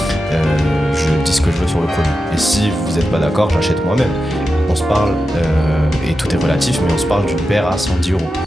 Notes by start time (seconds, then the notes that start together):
Already playing: A#3 F4 G4 D5
0.10 G1 D#3 G3 D4 F4, kick, hi-hat pedal, ride
0.43 G#3 A#3 C4 C#4 D4 F4 C5, ride
0.58 A#1 A#2 G#3 C#4 F4, kick, ride
0.63 F4 A#4
1.07 C#2 A#2 G#3 C#4 F4, kick, hi-hat pedal, ride
1.40 F3 A#3 C#4 G#4, kick, ride
1.56 D#2 D#3 G3 A#3 C#4 F4 G4, kick, ride
1.60 F3
1.88 F4 C#5 D#5 G5
2.03 A#2 D#3 G3 A#3 C#4 D#4 F4, kick, hi-hat pedal, ride
2.37 G#3 A#3 C4 D#4 F4, muted upright bass stroke, snare, ride
2.53 G#2 F3 C4 D#4, kick, ride
2.69 snare
2.85 snare
3.00 G2 G#2 F3 C4 D#4 G#4, kick, hi-hat pedal, ride
3.49 F2 G#2 F3 G#3 C4 D#4 F4 A#4, kick, ride
3.97 C#2 G#2 F3 C4 D#4 G#4, kick, hi-hat pedal, ride
4.30 D#3 F#3 G#3 A#3 C4 C#4 D#4 F4 G4, ride
4.45 D#2 D#3 A#3 C#4 F#4, kick, ride
4.50 F#4
4.77 A#3 C#4 D#4 F4
4.95 C2 D#3 F#3 A#3 C#4 D#4 F4 F#4, kick, hi-hat pedal, ride
5.26 F#3 A#3 C#4 D#4, snare, ride
5.42 D2 D3 E3 F#3 A3 C4 F#4 B4, kick, ride
5.92 B1 D3 C4 F#4 B4, kick, hi-hat pedal, ride
6.15 C4
6.24 D#3 F3 G#3 C4 C#4 D#4 G4, ride
6.41 C#2 C#3 G3 C4 F4, kick, ride
6.57 snare
6.72 G#3 D#4 F4 A#4, snare
6.89 A#1 C#3 G3 C4 F4, kick, hi-hat pedal, ride
7.21 F3 G3 G#3 C4 D#4 G4 A#4
7.37 C2 C#3 F3 G3 C4 D#4 F4 G#4, kick, ride
7.71 snare
7.86 D#2 C#3 G3 C4 F4, kick, hi-hat pedal, ride
8.19 F3 C4 D#4 G4, ride
8.34 F2 F3 C4 D#4 A4, kick, ride